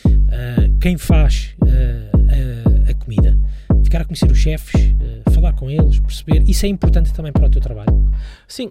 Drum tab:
HH |xxoxxxoxxxoxxxox|xxoxxxoxxxoxxxox|xxoxxxoxxxoxxxox|xxoxxxoxoxoxxxox|
BD |o---o---o---o---|o---o---o---o---|o---o---o---o---|o---o---o---o---|